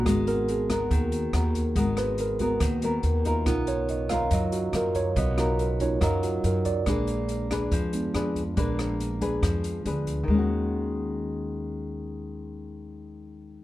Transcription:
<<
  \new Staff \with { instrumentName = "Tine electric piano" } { \time 4/4 \key ees \minor \tempo 4 = 141 << { r8 bes'8 aes'8 r2 r8 | r8 ces''8 bes'8 r2 r8 | ais'8 cis''8 dis''8 eis''8 dis''8 fis'8 ais'8 cis''8 | dis''8 fis'8 ais'8 cis''8 dis''8 fis'8 ais'8 d''8~ |
d''2 r2 | r1 | r1 | r1 | } \\ { <ces' ges'>1 | r4. <ces' ges'>8 r2 | <cis' dis' eis'>1 | r4. <cis' dis' eis'>8 r2 |
<aes d'>2~ <aes d'>8 <aes ces' d'>8 r4 | <aes d'>8 r2. r8 | r1 | r1 | } >> }
  \new Staff \with { instrumentName = "Nylon-string guitar" } { \time 4/4 \key ees \minor << { <ces' ges' bes'>4. <ces' ges' bes'>4. <ces' ges' bes'>8 r8 | <ces' ges' bes'>4 r8 <ces' ges' bes'>4 <ces' ges' bes'>4 <ees' f' bes'>8~ | <ees' f' bes'>4. <dis' eis' ais'>4. <dis' eis' ais'>4 | r8 <dis' eis' ais'>4. <dis' eis' ais'>2 |
<d' aes' ces''>4. <d' aes' ces''>4. <d' aes' ces''>8 r8 | <d' aes' ces''>4. <d' aes' ces''>4. <d' aes' ces''>4 | <ees aes des' ges'>1~ | <ees aes des' ges'>1 | } \\ { aes2 ees2 | aes2 ees2 | b2 fis2 | b2 fis2 |
bes2 f2 | bes2 f2 | r1 | r1 | } >> }
  \new Staff \with { instrumentName = "Upright bass" } { \clef bass \time 4/4 \key ees \minor aes,,2 ees,4 ees,4 | aes,,2 ees,4 ees,4 | b,,2 fis,4 fis,4 | b,,2 fis,4 fis,4 |
bes,,2 f,4 f,4 | bes,,2 f,4 d,4 | ees,1~ | ees,1 | }
  \new DrumStaff \with { instrumentName = "Drums" } \drummode { \time 4/4 <hh bd ss>8 hh8 hh8 <hh bd ss>8 <hh bd>8 hh8 <hh ss>8 <hh bd>8 | <hh bd>8 <hh ss>8 hh8 <hh bd>8 <hh bd ss>8 hh8 hh8 <hh bd>8 | <hh bd ss>8 hh8 hh8 <hh bd ss>8 <hh bd>8 hh8 <hh ss>8 <hh bd>8 | <hh bd>8 <hh ss>8 hh8 <hh bd>8 <hh bd ss>8 hh8 hh8 <hh bd>8 |
<hh bd ss>8 hh8 hh8 <hh bd ss>8 <hh bd>8 hh8 <hh ss>8 <hh bd>8 | <hh bd>8 <hh ss>8 hh8 <hh bd>8 <hh bd ss>8 hh8 hh8 <hh bd>8 | r4 r4 r4 r4 | r4 r4 r4 r4 | }
>>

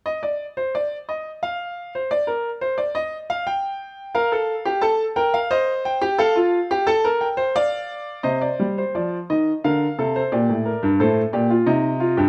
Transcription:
<<
  \new Staff \with { instrumentName = "Grand piano" } { \time 3/4 \key c \minor \tempo 4 = 88 << { ees''16 d''8 c''16 d''8 ees''8 f''8. c''16 | d''16 bes'8 c''16 d''16 ees''8 f''16 g''4 | f''4 a''8 g''16 f''16 ees''8 g''8 | f''4 a''8 g''8 f''4 |
ees''16 d''8 c''16 d''8 ees''8 f''8. c''16 | d''4 c''8 d''8 ees''4 | } \\ { r2. | r2. | bes'16 a'8 g'16 a'8 bes'8 c''8. g'16 | a'16 f'8 g'16 a'16 bes'8 c''16 d''4 |
c''2 bes'8 a'8 | g'8 bes'8 a'8 g'16 f'16 ees'8 f'16 g'16 | } >> }
  \new Staff \with { instrumentName = "Grand piano" } { \clef bass \time 3/4 \key c \minor r2. | r2. | r2. | r2. |
c8 g8 f8 ees8 d8 c8 | bes,16 a,8 g,16 a,8 bes,8 c8. g,16 | }
>>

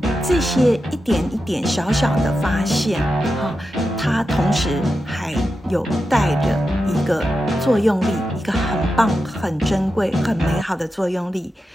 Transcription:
<<
  \new Staff \with { instrumentName = "Overdriven electric guitar" } { \clef bass \time 4/4 \key c \lydian \tempo 4 = 113 d,8 f,8 d,8 r8 d,8 r8 d,8 d,8~ | d,8 g,8 d,8 d,8 c8 r8 a,8 d,8 | d,8 f,8 d,8 r8 d,8 r8 d,8 d,8~ | d,8 g,8 d,8 d,8 c8 r8 a,8 d,8 |
d,8 f,8 d,8 r8 d,8 r8 d,8 d,8 | }
  \new DrumStaff \with { instrumentName = "Drums" } \drummode { \time 4/4 <bd sn tomfh>8 <bd tomfh>8 <sn tomfh>8 tomfh8 <bd sn tomfh>8 tomfh8 <sn tomfh>8 <bd tomfh>8 | <bd sn tomfh>8 <bd tomfh>8 <sn tomfh>8 <bd tomfh>8 <sn tomfh>8 tomfh8 <sn tomfh>8 tomfh8 | <bd sn tomfh>8 <bd tomfh>8 <sn tomfh>8 tomfh8 <bd sn tomfh>8 tomfh8 <sn tomfh>8 <bd tomfh>8 | <bd sn tomfh>8 <bd tomfh>8 <sn tomfh>8 <bd tomfh>8 <sn tomfh>8 tomfh8 <sn tomfh>8 tomfh8 |
<bd sn tomfh>8 <bd tomfh>8 <sn tomfh>8 tomfh8 <bd sn tomfh>8 tomfh8 <sn tomfh>8 <bd tomfh>8 | }
>>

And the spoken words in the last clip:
这些一点一点小小的发现，哈。他同时还有带着一个作用力，一个很棒、很珍贵、很美好的作用力。